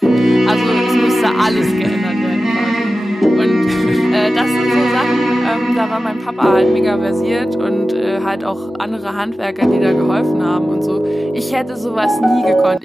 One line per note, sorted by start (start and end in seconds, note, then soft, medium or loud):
0.02 3.20 B1 soft
0.02 3.20 B2 soft
0.02 3.19 F#3 soft
0.02 1.26 B3 medium
0.02 3.19 D#4 soft
0.02 3.20 F#4 soft
0.02 3.20 A#4 soft
1.24 1.65 F#3 medium
1.64 2.46 G#3 medium
2.45 2.86 A#3 medium
2.84 3.24 G#3 medium
3.22 6.39 B1 soft
3.22 6.39 B2 soft
3.22 6.38 F#3 soft
3.22 4.06 A#3 medium
3.22 6.39 D#4 soft
3.22 6.40 F#4 soft
3.22 6.40 A#4 soft
4.04 6.04 B3 medium
6.41 9.59 F#1 medium
6.41 9.59 F#2 medium
6.41 9.58 C#4 medium
6.41 9.59 E4 soft
6.41 9.60 F#4 medium
6.41 9.60 B4 medium
9.61 12.78 G#1 medium
9.61 12.78 G#2 medium
9.61 12.78 B3 medium
9.61 12.78 E4 medium
9.61 12.78 F#4 medium
9.61 12.78 G#4 medium
12.03 12.22 G#5 soft
12.23 12.42 F#5 soft
12.43 12.78 C#5 medium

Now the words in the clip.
Also es musste alles geändert werden quasi. Und äh, das sind so Sachen, ähm, da war mein Papa halt mega versiert und äh, halt auch andere Handwerker, die da geholfen haben und so. Ich hätte sowas nie gekonnt.